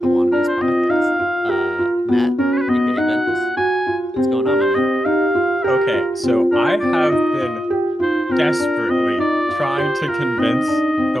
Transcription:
0.00 C4 F4
0.32 D4 A#4
0.48 C5
0.61 C4 D#5
0.90 D#4 F5
1.19 F4
1.49 G4 A#4
1.79 F4
2.09 B3 F#4
2.38 C#4 A#4
2.52 B4
2.58 B4 C#5
2.68 B3 D#5
2.97 D#4 F#5
3.27 F4
3.57 F#4 G#5
3.87 F4
4.14 C4 G4
4.46 D4 A#4
4.61 C5
4.75 C4 D#5
5.05 D#4 F5
5.35 F4
5.63 G4 A#4
5.93 F4
6.20 C4 F4
6.52 D4 A#4
6.65 C5
6.80 C4 D5
7.09 D#4 D#5
7.41 F4
7.70 G4
7.99 D#4 F4 C5
8.24 F4 C5
8.29 C4 A#4
8.59 D4
8.89 C4 D#5
9.18 D#4 D5
9.49 F4
9.78 G4 C5
10.08 F4 A#4
10.37 C4 D#4 D#5
10.68 D4
10.97 C4

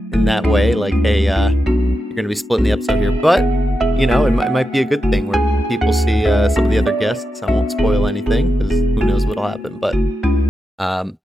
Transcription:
0.13 F#1 F#3 A3 E4
0.44 C#2 G#3 C#4 E4
0.92 D2 G#3 C#4 E4
1.36 C#2 G#3 C#4 E4
1.66 B1 B3 D4 F#4
2.58 B1 B3 D4 F#4
2.89 E1 B3 E4 G#4 E5
3.36 F#1 B3 E4 G#4 F#5
3.81 E1 B3 E4 G#4 E5
4.11 F#1 A3 E4 F#4 E5
4.42 F#5
5.03 F#1 A3 E4 F#4
5.34 C#2 C#4 E4 G#4 G#5
5.81 D2 C#4 E4 G#4 F#5
6.25 C#2 C#4 E4 G#4 E5
6.56 B1 B3 D4 F#4
6.87 D5
7.48 B1 B3 D4 F#4 E5
7.78 E1 B3 E4 G#4
8.26 F#1 B3 E4 G#4
8.70 E1 B3 E4 G#4
9.01 F#1 A3 E4 F#4
9.93 F#1 A3 E4 F#4
10.23 C#2 G#3 C#4 E4

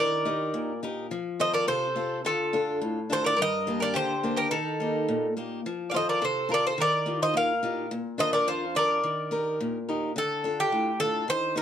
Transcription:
Already playing: D#3
0.00 A#4 D5
0.25 D#4 G4 A#4
0.54 A#2
0.83 D#4 G4 A#4
1.11 F3
1.40 C4 F4 A4 C5 D#5
1.54 A#4 D5
1.67 C3 A4 C5
1.95 C4 F4 A4
2.25 D3 F4 A4
2.53 D4 F4 A4
2.81 A2
3.10 D4 F4 A4 C5
3.24 A#4 D5
3.37 G2 A#4
3.42 D#5
3.67 A#3 D4 G4
3.80 A#4 D5
3.94 D3 G4 C5
4.23 A#3 D4 G4
4.36 G4 A#4
4.51 D#3 D#4 A4
4.80 A#3 D#4 G4
5.08 A#2
5.37 A#3 D#4 G4
5.66 F3
5.90 C4 D5 F5
5.94 F4 A4 C5 D#5
6.09 A#4 D5
6.22 C3 A4 C5
6.49 C4 F4 A4 A#4
6.54 D5
6.67 A4 C5
6.78 D#3 A#4 D5
7.06 D#4 F4 G4
7.22 C5 D#5
7.34 A#2 A#4 F5
7.63 D#4 F4 G4
7.91 A#2
8.18 D4 F4 A#4 C5 D#5
8.33 A#4 D5
8.48 F2 F4 C5
8.75 D4 F4 A#4 D5
9.04 D#3
9.31 D#4 G4 A#4
9.60 A#2
9.89 D#4 G4 A#4
10.16 D3 A4
10.44 D4 F4 A4
10.60 G4
10.72 A2
11.00 D4 F4 A4
11.28 D#3 C5
11.55 D#4 G4 A#4

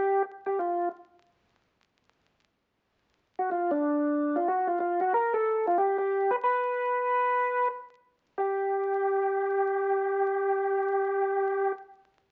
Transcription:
Already playing: G4
0.46 G4
0.59 F4
3.39 F#4
3.51 F4
3.71 D4
4.36 F4
4.48 F#4
4.67 F4
4.80 F4
5.01 F#4
5.14 A#4
5.34 A4
5.67 F4
5.78 G4
5.98 G4
6.31 B4
6.44 B4
8.38 G4

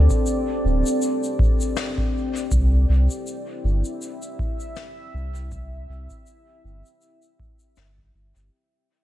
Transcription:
Already playing: C4 G4 A4 D5 G5
0.10 kick, shaker
0.26 shaker
0.64 D1
0.86 shaker
1.02 shaker
1.23 shaker
1.39 kick
1.61 shaker
1.77 snare, shaker
1.98 kick
2.36 shaker
2.52 C2, kick, shaker
2.71 E4
2.89 C2
3.10 shaker
3.27 shaker
3.42 E5
3.64 G1
3.85 shaker
4.02 shaker
4.22 shaker
4.39 kick
4.60 shaker
4.76 snare, shaker
5.14 C2
5.35 shaker
5.52 kick, shaker
5.89 C2
6.10 kick, shaker
6.27 shaker
6.64 G1
6.86 shaker
7.01 shaker
7.22 shaker
7.40 kick
7.59 shaker
7.76 G1, snare, shaker
7.98 kick
8.14 G1
8.36 G1, shaker

